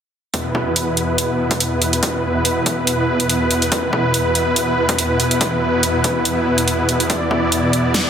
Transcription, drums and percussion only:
0, 0, Header, 1, 2, 480
1, 0, Start_track
1, 0, Tempo, 422535
1, 383, Time_signature, 4, 2, 24, 8
1, 9190, End_track
2, 0, Start_track
2, 0, Title_t, "Drums"
2, 382, Note_on_c, 9, 42, 75
2, 383, Note_on_c, 9, 36, 108
2, 496, Note_off_c, 9, 36, 0
2, 496, Note_off_c, 9, 42, 0
2, 623, Note_on_c, 9, 36, 58
2, 736, Note_off_c, 9, 36, 0
2, 863, Note_on_c, 9, 42, 74
2, 977, Note_off_c, 9, 42, 0
2, 1103, Note_on_c, 9, 42, 51
2, 1217, Note_off_c, 9, 42, 0
2, 1343, Note_on_c, 9, 42, 74
2, 1456, Note_off_c, 9, 42, 0
2, 1713, Note_on_c, 9, 36, 95
2, 1713, Note_on_c, 9, 42, 49
2, 1822, Note_off_c, 9, 42, 0
2, 1822, Note_on_c, 9, 42, 76
2, 1826, Note_off_c, 9, 36, 0
2, 1936, Note_off_c, 9, 42, 0
2, 2063, Note_on_c, 9, 42, 52
2, 2176, Note_off_c, 9, 42, 0
2, 2193, Note_on_c, 9, 42, 53
2, 2302, Note_off_c, 9, 42, 0
2, 2302, Note_on_c, 9, 42, 74
2, 2303, Note_on_c, 9, 36, 116
2, 2416, Note_off_c, 9, 36, 0
2, 2416, Note_off_c, 9, 42, 0
2, 2783, Note_on_c, 9, 42, 77
2, 2896, Note_off_c, 9, 42, 0
2, 3023, Note_on_c, 9, 36, 59
2, 3023, Note_on_c, 9, 42, 53
2, 3136, Note_off_c, 9, 36, 0
2, 3136, Note_off_c, 9, 42, 0
2, 3262, Note_on_c, 9, 42, 74
2, 3376, Note_off_c, 9, 42, 0
2, 3633, Note_on_c, 9, 42, 50
2, 3743, Note_off_c, 9, 42, 0
2, 3743, Note_on_c, 9, 42, 75
2, 3857, Note_off_c, 9, 42, 0
2, 3983, Note_on_c, 9, 42, 50
2, 4096, Note_off_c, 9, 42, 0
2, 4113, Note_on_c, 9, 42, 51
2, 4223, Note_off_c, 9, 42, 0
2, 4223, Note_on_c, 9, 36, 111
2, 4223, Note_on_c, 9, 42, 74
2, 4336, Note_off_c, 9, 36, 0
2, 4337, Note_off_c, 9, 42, 0
2, 4463, Note_on_c, 9, 36, 61
2, 4576, Note_off_c, 9, 36, 0
2, 4703, Note_on_c, 9, 42, 72
2, 4817, Note_off_c, 9, 42, 0
2, 4943, Note_on_c, 9, 42, 52
2, 5057, Note_off_c, 9, 42, 0
2, 5183, Note_on_c, 9, 42, 75
2, 5297, Note_off_c, 9, 42, 0
2, 5553, Note_on_c, 9, 36, 104
2, 5553, Note_on_c, 9, 42, 50
2, 5663, Note_off_c, 9, 42, 0
2, 5663, Note_on_c, 9, 42, 77
2, 5666, Note_off_c, 9, 36, 0
2, 5777, Note_off_c, 9, 42, 0
2, 5903, Note_on_c, 9, 42, 51
2, 6017, Note_off_c, 9, 42, 0
2, 6033, Note_on_c, 9, 42, 51
2, 6143, Note_off_c, 9, 42, 0
2, 6143, Note_on_c, 9, 36, 110
2, 6143, Note_on_c, 9, 42, 72
2, 6257, Note_off_c, 9, 36, 0
2, 6257, Note_off_c, 9, 42, 0
2, 6623, Note_on_c, 9, 42, 70
2, 6737, Note_off_c, 9, 42, 0
2, 6863, Note_on_c, 9, 36, 57
2, 6863, Note_on_c, 9, 42, 46
2, 6977, Note_off_c, 9, 36, 0
2, 6977, Note_off_c, 9, 42, 0
2, 7103, Note_on_c, 9, 42, 70
2, 7217, Note_off_c, 9, 42, 0
2, 7473, Note_on_c, 9, 42, 45
2, 7584, Note_off_c, 9, 42, 0
2, 7584, Note_on_c, 9, 42, 71
2, 7697, Note_off_c, 9, 42, 0
2, 7824, Note_on_c, 9, 42, 49
2, 7937, Note_off_c, 9, 42, 0
2, 7953, Note_on_c, 9, 42, 49
2, 8063, Note_off_c, 9, 42, 0
2, 8063, Note_on_c, 9, 36, 106
2, 8063, Note_on_c, 9, 42, 69
2, 8176, Note_off_c, 9, 36, 0
2, 8176, Note_off_c, 9, 42, 0
2, 8303, Note_on_c, 9, 36, 54
2, 8417, Note_off_c, 9, 36, 0
2, 8543, Note_on_c, 9, 42, 68
2, 8657, Note_off_c, 9, 42, 0
2, 8783, Note_on_c, 9, 42, 47
2, 8897, Note_off_c, 9, 42, 0
2, 9023, Note_on_c, 9, 38, 109
2, 9023, Note_on_c, 9, 42, 70
2, 9137, Note_off_c, 9, 38, 0
2, 9137, Note_off_c, 9, 42, 0
2, 9190, End_track
0, 0, End_of_file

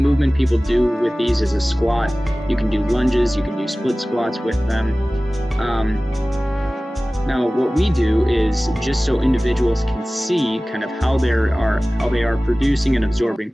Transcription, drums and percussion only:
0, 0, Header, 1, 2, 480
1, 0, Start_track
1, 0, Tempo, 810811
1, 383, Time_signature, 4, 2, 24, 8
1, 7910, End_track
2, 0, Start_track
2, 0, Title_t, "Drums"
2, 276, Note_on_c, 9, 82, 49
2, 335, Note_off_c, 9, 82, 0
2, 383, Note_on_c, 9, 82, 36
2, 442, Note_off_c, 9, 82, 0
2, 756, Note_on_c, 9, 82, 45
2, 815, Note_off_c, 9, 82, 0
2, 862, Note_on_c, 9, 82, 37
2, 921, Note_off_c, 9, 82, 0
2, 1235, Note_on_c, 9, 82, 47
2, 1295, Note_off_c, 9, 82, 0
2, 1340, Note_on_c, 9, 36, 95
2, 1342, Note_on_c, 9, 37, 83
2, 1342, Note_on_c, 9, 82, 37
2, 1399, Note_off_c, 9, 36, 0
2, 1401, Note_off_c, 9, 37, 0
2, 1401, Note_off_c, 9, 82, 0
2, 1714, Note_on_c, 9, 82, 46
2, 1773, Note_off_c, 9, 82, 0
2, 1820, Note_on_c, 9, 82, 37
2, 1880, Note_off_c, 9, 82, 0
2, 2196, Note_on_c, 9, 82, 47
2, 2255, Note_off_c, 9, 82, 0
2, 2303, Note_on_c, 9, 82, 35
2, 2362, Note_off_c, 9, 82, 0
2, 2678, Note_on_c, 9, 82, 47
2, 2737, Note_off_c, 9, 82, 0
2, 2783, Note_on_c, 9, 82, 37
2, 2842, Note_off_c, 9, 82, 0
2, 3158, Note_on_c, 9, 82, 45
2, 3217, Note_off_c, 9, 82, 0
2, 3260, Note_on_c, 9, 36, 91
2, 3263, Note_on_c, 9, 37, 82
2, 3263, Note_on_c, 9, 82, 35
2, 3320, Note_off_c, 9, 36, 0
2, 3322, Note_off_c, 9, 37, 0
2, 3322, Note_off_c, 9, 82, 0
2, 3639, Note_on_c, 9, 82, 46
2, 3699, Note_off_c, 9, 82, 0
2, 3744, Note_on_c, 9, 82, 37
2, 3803, Note_off_c, 9, 82, 0
2, 4119, Note_on_c, 9, 82, 47
2, 4178, Note_off_c, 9, 82, 0
2, 4226, Note_on_c, 9, 82, 38
2, 4285, Note_off_c, 9, 82, 0
2, 4599, Note_on_c, 9, 82, 48
2, 4658, Note_off_c, 9, 82, 0
2, 4704, Note_on_c, 9, 82, 38
2, 4763, Note_off_c, 9, 82, 0
2, 5079, Note_on_c, 9, 82, 49
2, 5138, Note_off_c, 9, 82, 0
2, 5182, Note_on_c, 9, 36, 89
2, 5185, Note_on_c, 9, 37, 79
2, 5185, Note_on_c, 9, 82, 39
2, 5241, Note_off_c, 9, 36, 0
2, 5244, Note_off_c, 9, 37, 0
2, 5244, Note_off_c, 9, 82, 0
2, 5559, Note_on_c, 9, 82, 49
2, 5618, Note_off_c, 9, 82, 0
2, 5664, Note_on_c, 9, 82, 38
2, 5723, Note_off_c, 9, 82, 0
2, 6039, Note_on_c, 9, 82, 50
2, 6098, Note_off_c, 9, 82, 0
2, 6145, Note_on_c, 9, 82, 39
2, 6204, Note_off_c, 9, 82, 0
2, 6518, Note_on_c, 9, 82, 49
2, 6577, Note_off_c, 9, 82, 0
2, 6623, Note_on_c, 9, 82, 39
2, 6682, Note_off_c, 9, 82, 0
2, 6997, Note_on_c, 9, 82, 50
2, 7057, Note_off_c, 9, 82, 0
2, 7104, Note_on_c, 9, 37, 82
2, 7104, Note_on_c, 9, 82, 41
2, 7163, Note_off_c, 9, 37, 0
2, 7163, Note_off_c, 9, 82, 0
2, 7477, Note_on_c, 9, 82, 52
2, 7536, Note_off_c, 9, 82, 0
2, 7583, Note_on_c, 9, 82, 41
2, 7642, Note_off_c, 9, 82, 0
2, 7910, End_track
0, 0, End_of_file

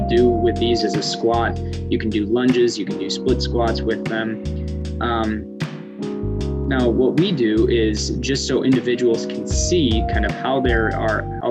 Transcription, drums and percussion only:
0, 0, Header, 1, 2, 480
1, 0, Start_track
1, 0, Tempo, 779221
1, 97, Time_signature, 4, 2, 24, 8
1, 7027, End_track
2, 0, Start_track
2, 0, Title_t, "Drums"
2, 105, Note_on_c, 9, 42, 85
2, 167, Note_off_c, 9, 42, 0
2, 345, Note_on_c, 9, 42, 69
2, 407, Note_off_c, 9, 42, 0
2, 489, Note_on_c, 9, 42, 32
2, 551, Note_off_c, 9, 42, 0
2, 578, Note_on_c, 9, 26, 67
2, 581, Note_on_c, 9, 42, 77
2, 583, Note_on_c, 9, 38, 105
2, 640, Note_off_c, 9, 26, 0
2, 642, Note_off_c, 9, 42, 0
2, 644, Note_off_c, 9, 38, 0
2, 824, Note_on_c, 9, 42, 57
2, 886, Note_off_c, 9, 42, 0
2, 962, Note_on_c, 9, 42, 34
2, 1023, Note_off_c, 9, 42, 0
2, 1066, Note_on_c, 9, 42, 74
2, 1127, Note_off_c, 9, 42, 0
2, 1303, Note_on_c, 9, 42, 54
2, 1365, Note_off_c, 9, 42, 0
2, 1530, Note_on_c, 9, 42, 78
2, 1537, Note_on_c, 9, 38, 107
2, 1547, Note_on_c, 9, 26, 72
2, 1591, Note_off_c, 9, 42, 0
2, 1598, Note_off_c, 9, 38, 0
2, 1609, Note_off_c, 9, 26, 0
2, 1789, Note_on_c, 9, 38, 33
2, 1791, Note_on_c, 9, 42, 52
2, 1850, Note_off_c, 9, 38, 0
2, 1852, Note_off_c, 9, 42, 0
2, 2024, Note_on_c, 9, 42, 83
2, 2086, Note_off_c, 9, 42, 0
2, 2263, Note_on_c, 9, 42, 76
2, 2325, Note_off_c, 9, 42, 0
2, 2408, Note_on_c, 9, 42, 33
2, 2470, Note_off_c, 9, 42, 0
2, 2498, Note_on_c, 9, 42, 82
2, 2500, Note_on_c, 9, 38, 109
2, 2502, Note_on_c, 9, 26, 65
2, 2560, Note_off_c, 9, 42, 0
2, 2562, Note_off_c, 9, 38, 0
2, 2564, Note_off_c, 9, 26, 0
2, 2743, Note_on_c, 9, 42, 54
2, 2805, Note_off_c, 9, 42, 0
2, 2882, Note_on_c, 9, 42, 38
2, 2943, Note_off_c, 9, 42, 0
2, 2987, Note_on_c, 9, 42, 69
2, 3049, Note_off_c, 9, 42, 0
2, 3225, Note_on_c, 9, 42, 50
2, 3287, Note_off_c, 9, 42, 0
2, 3452, Note_on_c, 9, 42, 78
2, 3459, Note_on_c, 9, 38, 95
2, 3470, Note_on_c, 9, 26, 78
2, 3513, Note_off_c, 9, 42, 0
2, 3520, Note_off_c, 9, 38, 0
2, 3532, Note_off_c, 9, 26, 0
2, 3711, Note_on_c, 9, 38, 32
2, 3713, Note_on_c, 9, 42, 58
2, 3772, Note_off_c, 9, 38, 0
2, 3774, Note_off_c, 9, 42, 0
2, 3947, Note_on_c, 9, 42, 76
2, 4008, Note_off_c, 9, 42, 0
2, 4186, Note_on_c, 9, 42, 71
2, 4248, Note_off_c, 9, 42, 0
2, 4420, Note_on_c, 9, 42, 80
2, 4422, Note_on_c, 9, 26, 66
2, 4423, Note_on_c, 9, 38, 110
2, 4482, Note_off_c, 9, 42, 0
2, 4483, Note_off_c, 9, 26, 0
2, 4484, Note_off_c, 9, 38, 0
2, 4666, Note_on_c, 9, 42, 57
2, 4727, Note_off_c, 9, 42, 0
2, 4908, Note_on_c, 9, 42, 69
2, 4969, Note_off_c, 9, 42, 0
2, 5144, Note_on_c, 9, 42, 57
2, 5206, Note_off_c, 9, 42, 0
2, 5371, Note_on_c, 9, 42, 76
2, 5378, Note_on_c, 9, 38, 100
2, 5389, Note_on_c, 9, 26, 77
2, 5432, Note_off_c, 9, 42, 0
2, 5439, Note_off_c, 9, 38, 0
2, 5450, Note_off_c, 9, 26, 0
2, 5630, Note_on_c, 9, 38, 36
2, 5632, Note_on_c, 9, 42, 56
2, 5691, Note_off_c, 9, 38, 0
2, 5693, Note_off_c, 9, 42, 0
2, 5756, Note_on_c, 9, 42, 33
2, 5818, Note_off_c, 9, 42, 0
2, 5856, Note_on_c, 9, 36, 99
2, 5865, Note_on_c, 9, 42, 74
2, 5918, Note_off_c, 9, 36, 0
2, 5926, Note_off_c, 9, 42, 0
2, 6105, Note_on_c, 9, 42, 70
2, 6107, Note_on_c, 9, 36, 92
2, 6167, Note_off_c, 9, 42, 0
2, 6169, Note_off_c, 9, 36, 0
2, 6238, Note_on_c, 9, 36, 92
2, 6249, Note_on_c, 9, 42, 34
2, 6300, Note_off_c, 9, 36, 0
2, 6310, Note_off_c, 9, 42, 0
2, 6339, Note_on_c, 9, 42, 80
2, 6340, Note_on_c, 9, 26, 70
2, 6341, Note_on_c, 9, 38, 108
2, 6401, Note_off_c, 9, 42, 0
2, 6402, Note_off_c, 9, 26, 0
2, 6403, Note_off_c, 9, 38, 0
2, 6562, Note_on_c, 9, 36, 86
2, 6585, Note_on_c, 9, 42, 52
2, 6623, Note_off_c, 9, 36, 0
2, 6646, Note_off_c, 9, 42, 0
2, 6722, Note_on_c, 9, 42, 37
2, 6784, Note_off_c, 9, 42, 0
2, 6827, Note_on_c, 9, 42, 72
2, 6889, Note_off_c, 9, 42, 0
2, 7027, End_track
0, 0, End_of_file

